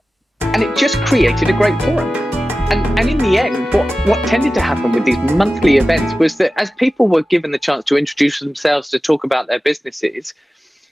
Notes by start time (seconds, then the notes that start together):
0.41 A1 E3 G#3 C#4 E4 A4, high bongo, high timbale, claves, maracas
0.58 G#3 C#4 E4 G#4 B4, high bongo, maracas
0.76 A4 C#5, high bongo, high timbale, low timbale, maracas
0.93 A1 G#3 C#4 E4, high bongo, high timbale, claves, maracas
1.10 E4 A4 C#5, muted nylon-string guitar stroke, high bongo, maracas
1.19 A1
1.27 G#3 C#4 E4 F#4 A4 C#5, high timbale, maracas
1.45 E3 G#3 C#4 E4 G#4, high bongo, low bongo, high timbale, low timbale, claves, maracas
1.62 G#3 C#4 E4 B4, high bongo, maracas
1.80 E1 B2 D3 G#3 B3 D4 E4 G#4 B4, high bongo, high timbale, maracas
1.98 D3 G#3 B3 E4 G#4 B4, high timbale, maracas
2.14 G#4, high bongo, high timbale, low timbale, claves, maracas
2.32 E1 G#3 B3 D4 E4 G#4, high bongo, maracas
2.49 E4 G#4, muted nylon-string guitar stroke, high bongo, high timbale, claves, maracas
2.58 E1
2.66 G#3 B3 E4 G#4, high bongo, maracas
2.84 B2 D3 G#3 B3 E4, high bongo, low bongo, high timbale, low timbale, maracas
3.02 G#3 B3 D4 E4, high bongo, high timbale, maracas
3.19 D2 D3 A3 B3 F#4 A4, high bongo, high timbale, claves, maracas
3.36 A3 B3 F#4 B4, high bongo, maracas
3.54 high bongo, high timbale, low timbale, maracas
3.72 D2 A3 B3 D4 F#4, high bongo, high timbale, claves, maracas
3.89 F#4 A4 C#5, muted nylon-string guitar stroke, high bongo, maracas
3.98 D2
4.06 A3 B3 F#4 A4 C#5 D5, high timbale, maracas
4.23 D3 A3 B3 F#4 A4, high bongo, low bongo, high timbale, low timbale, claves, maracas
4.41 A3 B3 F#4 B4, high bongo, maracas
4.58 E2 B2 E3 G#3 B3 E4 G#4, high bongo, high timbale, maracas
4.76 E3 G#3 B3 E4, high timbale, maracas
4.93 G#4, high bongo, high timbale, claves, maracas
5.10 E2 G#3 B3 E4, high bongo, maracas
5.27 muted nylon-string guitar stroke, high bongo, high timbale, claves, maracas
5.36 E2
5.45 G#3 B3 E4 G#4, high bongo, low timbale, maracas
5.62 F#1 B2 E3 G#3 B3 E4, high bongo, low bongo, low timbale, maracas
5.80 G#1 G#3 B3 C#4 E4, high bongo, low timbale, maracas
5.97 A1 A2 E3 G#3 A3 C#4 E4 G#4 A4, low bongo, low timbale, claves, maracas